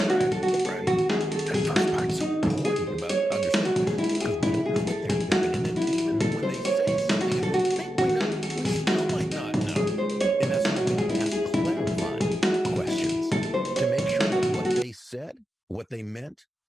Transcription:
Already playing: 808-style bass F#1
0.10 nylon-string guitar F#4, closed hi-hat
0.21 808-style bass F#1, kick, closed hi-hat
0.32 nylon-string guitar A4, kick, closed hi-hat
0.43 nylon-string guitar F#4, closed hi-hat
0.48 closed hi-hat
0.54 closed hi-hat
0.59 closed hi-hat
0.65 nylon-string guitar A4, closed hi-hat
0.87 808-style bass G#1, nylon-string guitar F#4, kick, closed hi-hat
0.98 closed hi-hat
1.10 nylon-string guitar G#4, snare
1.21 closed hi-hat
1.31 nylon-string guitar A4, closed hi-hat
1.39 closed hi-hat
1.47 closed hi-hat
1.54 808-style bass G#1, nylon-string guitar G#4, kick, open hi-hat
1.65 closed hi-hat
1.76 nylon-string guitar F#4, snare, closed hi-hat
1.87 closed hi-hat
1.98 808-style bass G#1, kick, closed hi-hat
2.09 kick, closed hi-hat
2.20 nylon-string guitar D#4, closed hi-hat
2.43 808-style bass C#3, kick, closed hi-hat
2.50 closed hi-hat
2.58 closed hi-hat
2.65 nylon-string guitar G#4, closed hi-hat
2.76 closed hi-hat
2.87 nylon-string guitar C5
2.98 closed hi-hat
3.09 nylon-string guitar C#5, closed hi-hat
3.31 nylon-string guitar C#5, closed hi-hat
3.43 closed hi-hat
3.54 snare, closed hi-hat
3.65 nylon-string guitar F#4, closed hi-hat
3.76 808-style bass C#2, kick, closed hi-hat
3.87 808-style bass C#2, nylon-string guitar G#4, kick, closed hi-hat
3.98 nylon-string guitar E4, closed hi-hat
4.04 closed hi-hat
4.09 closed hi-hat
4.15 closed hi-hat
4.20 nylon-string guitar G#4, closed hi-hat
4.43 808-style bass A1, nylon-string guitar E4, kick, closed hi-hat
4.54 closed hi-hat
4.66 nylon-string guitar G#4
4.76 808-style bass A1, kick, closed hi-hat
4.87 nylon-string guitar A4, closed hi-hat
5.09 808-style bass A1, nylon-string guitar G#4, kick, closed hi-hat
5.20 closed hi-hat
5.31 nylon-string guitar F#4, snare, closed hi-hat
5.43 closed hi-hat
5.54 808-style bass A1, kick, closed hi-hat
5.65 808-style bass A1, kick, closed hi-hat
5.76 nylon-string guitar E4, closed hi-hat
5.82 closed hi-hat
5.87 closed hi-hat
5.93 closed hi-hat
5.98 closed hi-hat
6.09 808-style bass A2
6.21 808-style bass F#1, nylon-string guitar A4, kick, closed hi-hat
6.32 closed hi-hat
6.43 nylon-string guitar C5
6.54 closed hi-hat
6.65 nylon-string guitar C#5, closed hi-hat
6.87 808-style bass F#1, nylon-string guitar C#5, kick, closed hi-hat
6.98 closed hi-hat
7.09 snare, closed hi-hat
7.21 nylon-string guitar F#4, closed hi-hat
7.32 808-style bass F#1, kick, closed hi-hat
7.43 nylon-string guitar A4, kick, closed hi-hat
7.54 nylon-string guitar F#4, closed hi-hat
7.59 closed hi-hat
7.65 closed hi-hat
7.71 closed hi-hat
7.76 nylon-string guitar A4, closed hi-hat
7.98 808-style bass G#1, nylon-string guitar F#4, kick, closed hi-hat
8.09 closed hi-hat
8.21 nylon-string guitar G#4, snare
8.32 closed hi-hat
8.43 nylon-string guitar A4, closed hi-hat
8.50 closed hi-hat
8.58 closed hi-hat
8.65 808-style bass G#1, nylon-string guitar G#4, kick, open hi-hat
8.76 closed hi-hat
8.87 nylon-string guitar F#4, snare, closed hi-hat
8.99 closed hi-hat
9.09 808-style bass G#1, kick, closed hi-hat
9.21 kick, closed hi-hat
9.31 nylon-string guitar D#4, closed hi-hat
9.54 808-style bass G#2, kick, closed hi-hat
9.61 closed hi-hat
9.69 closed hi-hat
9.76 808-style bass C#2, nylon-string guitar G#4, kick, closed hi-hat
9.87 closed hi-hat
9.98 nylon-string guitar C5
10.10 closed hi-hat
10.21 nylon-string guitar C#5, closed hi-hat
10.43 808-style bass C#2, nylon-string guitar C#5, kick, closed hi-hat
10.54 closed hi-hat
10.65 snare, closed hi-hat
10.76 nylon-string guitar F#4, closed hi-hat
10.87 808-style bass C#2, kick, closed hi-hat
10.98 nylon-string guitar G#4, kick, closed hi-hat
11.09 nylon-string guitar E4, closed hi-hat
11.15 closed hi-hat
11.21 closed hi-hat
11.26 closed hi-hat
11.32 nylon-string guitar G#4, closed hi-hat
11.54 808-style bass A1, nylon-string guitar E4, kick, closed hi-hat
11.65 closed hi-hat
11.77 nylon-string guitar G#4
11.87 808-style bass A1, kick, closed hi-hat
11.98 nylon-string guitar A4, closed hi-hat
12.21 808-style bass A1, nylon-string guitar G#4, kick, closed hi-hat
12.32 closed hi-hat
12.43 nylon-string guitar F#4, snare, closed hi-hat
12.54 closed hi-hat
12.65 808-style bass A1, kick, closed hi-hat
12.76 kick, closed hi-hat
12.87 nylon-string guitar E4, closed hi-hat
12.93 closed hi-hat
12.98 closed hi-hat
13.04 closed hi-hat
13.09 closed hi-hat
13.32 808-style bass F#1, nylon-string guitar A4, kick, closed hi-hat
13.43 closed hi-hat
13.54 nylon-string guitar C5
13.65 closed hi-hat
13.76 nylon-string guitar C#5, closed hi-hat
13.98 808-style bass F#1, nylon-string guitar C#5, kick, closed hi-hat
14.09 closed hi-hat
14.20 snare, closed hi-hat
14.32 nylon-string guitar F#4, closed hi-hat
14.43 808-style bass F#1, kick, closed hi-hat
14.54 nylon-string guitar A4, kick, closed hi-hat
14.65 nylon-string guitar F#4, closed hi-hat
14.71 closed hi-hat
14.76 closed hi-hat

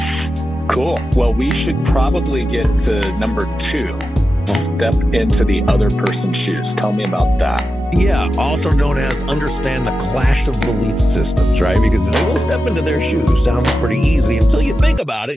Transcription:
Already playing: 808-style bass D#2, tine electric piano D#3 G3 A#3 C#4 G4, string section D#3 G3 C#4
0.00 synth bell G5
0.36 closed hi-hat
0.74 closed hi-hat
0.97 finger snap
1.12 808-style bass B1, kick, closed hi-hat
1.48 tine electric piano D#3 G3 A#3 C#4 G4, finger snap, closed hi-hat
1.73 808-style bass B2
1.87 808-style bass B1, tine electric piano E3 B3 C#4 D#4 F#4, string section E3 B3, kick, closed hi-hat
1.96 tine electric piano G#4
2.26 closed hi-hat
2.64 808-style bass B1, kick, cross-stick, closed hi-hat
2.86 closed hi-hat
3.02 synth bell A#5, finger snap, closed hi-hat
3.40 closed hi-hat
3.78 808-style bass C#2, closed hi-hat
4.01 finger snap
4.16 808-style bass F#2, kick, closed hi-hat
4.53 tine electric piano E3 B3 C#4 D#4 G#4, synth bell G#5, finger snap, closed hi-hat
4.92 808-style bass B1, kick, closed hi-hat
5.29 808-style bass B1, tine electric piano F#3 G#3 B3 D#4 G#4, string section G#3 F#4, kick, closed hi-hat
5.68 808-style bass B2, kick, cross-stick, closed hi-hat
5.90 closed hi-hat
6.06 finger snap, closed hi-hat
6.44 closed hi-hat
6.82 closed hi-hat
7.05 finger snap
7.20 808-style bass B1, tine electric piano C#5, synth bell F#5, kick, closed hi-hat
7.42 tine electric piano D#5
7.57 finger snap, closed hi-hat
7.79 tine electric piano F#5
7.94 808-style bass C#2, tine electric piano F#3 A#3 C#4 E4 G#4, string section F#3 E4 G#4 A#4, kick, closed hi-hat
8.33 closed hi-hat
8.56 808-style bass F#2
8.71 808-style bass F#1, kick, closed hi-hat
9.10 finger snap, closed hi-hat
9.32 cross-stick
9.47 tine electric piano G#5, closed hi-hat
9.85 tine electric piano F#5, closed hi-hat
10.23 808-style bass F#1, kick, closed hi-hat
10.34 closed hi-hat
10.45 closed hi-hat
10.53 closed hi-hat
10.60 tine electric piano F#3 A#3 C#4 E4 A#4 E5, finger snap, closed hi-hat
10.99 808-style bass F#1, tine electric piano D#5, kick, open hi-hat
11.37 808-style bass B1, string section B2 F#3 D#4, tine electric piano D#3 A#3 C#4 F#4 D#5, kick, closed hi-hat, crash
11.75 808-style bass D#2, synth bell B5, kick, closed hi-hat
12.13 tine electric piano F#4 C#5, clap, closed hi-hat
12.36 cross-stick
12.51 closed hi-hat
12.88 tine electric piano D#4 B4, closed hi-hat
13.27 808-style bass C#2, synth bell C#6, kick, closed hi-hat
13.48 tine electric piano C#4 A#4
13.64 string section C#3 G#3 F4, tine electric piano F3 B3 D#4 F4 C#5, clap, closed hi-hat
13.88 808-style bass C#3
14.03 808-style bass C#2, kick, closed hi-hat
14.15 tine electric piano C5
14.24 tine electric piano E4 C#5
14.41 808-style bass F#1, string section F#3 C#4 E4 A#4, tine electric piano G#3 A#3 E4, kick, closed hi-hat
14.79 808-style bass F#1, synth bell E6, kick, closed hi-hat

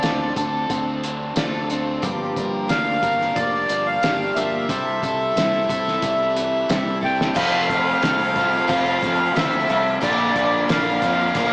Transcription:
Already playing: overdriven electric guitar D3 F3 A4, accordion D5
0.02 fingered electric bass D2, twelve-string acoustic guitar F3 C4 D4 A4, overdriven electric guitar F4, snare, closed hi-hat
0.36 fingered electric bass D2, twelve-string acoustic guitar C4 D4 A4, overdriven electric guitar A4, kick, closed hi-hat
0.70 fingered electric bass D2, overdriven electric guitar C4, kick, closed hi-hat
1.03 overdriven electric guitar D3, closed hi-hat
1.36 fingered electric bass D2, twelve-string acoustic guitar F3 C4 D4 A4, overdriven electric guitar F4, snare, closed hi-hat
1.70 overdriven electric guitar C4, twelve-string acoustic guitar C4 D4 A4, closed hi-hat
2.02 fingered electric bass G1, twelve-string acoustic guitar G2 D3 F3 A#3 D4 G4, overdriven electric guitar G2, kick, closed hi-hat
2.36 fingered electric bass G1, overdriven electric guitar A#4, kick, closed hi-hat
2.68 fingered electric bass D2, twelve-string acoustic guitar F3 A#3 D4 G4, accordion F5, snare, closed hi-hat
2.72 overdriven electric guitar D4
3.01 fingered electric bass G1, twelve-string acoustic guitar F3 A#3 D4 G4, overdriven electric guitar A#4, kick, closed hi-hat
3.21 snare
3.35 fingered electric bass F1, overdriven electric guitar A#3, accordion D5, kick, closed hi-hat
3.69 fingered electric bass G1, overdriven electric guitar F3, closed hi-hat
3.87 accordion F5
4.02 fingered electric bass G1, twelve-string acoustic guitar F3 A#3 D4 G4, overdriven electric guitar D4, snare, closed hi-hat
4.35 fingered electric bass G1, twelve-string acoustic guitar F3 A#3 D4 G4, overdriven electric guitar A#3, accordion E5, closed hi-hat
4.69 fingered electric bass C2, overdriven electric guitar C3, twelve-string acoustic guitar C3 G3 C4 E4 A4, kick, closed hi-hat
5.03 fingered electric bass C2, overdriven electric guitar A4, kick, closed hi-hat
5.36 fingered electric bass C2, twelve-string acoustic guitar G3 C4 E4 A4, overdriven electric guitar E4, snare, closed hi-hat
5.69 fingered electric bass C2, twelve-string acoustic guitar C4 E4 A4, overdriven electric guitar A4, kick, closed hi-hat
5.88 snare
6.02 fingered electric bass C2, overdriven electric guitar G3, kick, closed hi-hat
6.36 overdriven electric guitar E3, closed hi-hat
6.69 fingered electric bass C2, twelve-string acoustic guitar G3 C4 E4 A4, overdriven electric guitar E4, snare, closed hi-hat
7.01 overdriven electric guitar G3, twelve-string acoustic guitar C4 E4 A4, accordion G5, kick
7.21 snare
7.34 fingered electric bass F1, overdriven electric guitar F2 C3, twelve-string acoustic guitar F3 C4 F4 A4, string section C4 F4 A4 C5, accordion F5, kick, crash, shaker
7.39 overdriven electric guitar F3 A3 C4 F4
7.69 kick, crash, shaker
8.01 fingered electric bass C2, twelve-string acoustic guitar F3 C4 F4 A4, snare, crash, shaker
8.36 overdriven electric guitar A3 C4 F4, kick, crash, shaker
8.40 overdriven electric guitar F2 C3 F3
8.67 fingered electric bass F1, twelve-string acoustic guitar F3 C4 F4 A4, accordion F5, kick, crash, shaker
9.03 fingered electric bass F2, kick, snare, crash, shaker
9.35 fingered electric bass D2, twelve-string acoustic guitar F3 C4 F4 A4, accordion E5, snare, crash, shaker
9.69 fingered electric bass C2, twelve-string acoustic guitar C4 F4 A4, crash, shaker
10.01 fingered electric bass A#1, twelve-string acoustic guitar A#2 D3 F3 A#3 D4 A#4, overdriven electric guitar A#2 D3, string section D4 F4 A#4 D5, accordion D5, kick, crash, shaker
10.05 overdriven electric guitar A#3 D4 F4
10.36 fingered electric bass A#1, kick, crash, shaker
10.68 fingered electric bass A#1, twelve-string acoustic guitar F3 A#3 D4 A#4, accordion F5, snare, crash, shaker
11.01 fingered electric bass F2, twelve-string acoustic guitar F3 A#3 D4 A#4, overdriven electric guitar A#3 D4 F4, kick, crash, shaker
11.06 overdriven electric guitar A#2 D3
11.35 fingered electric bass A#1, twelve-string acoustic guitar A#2 D3 F3 A#3 D4 A#4, kick, crash, shaker

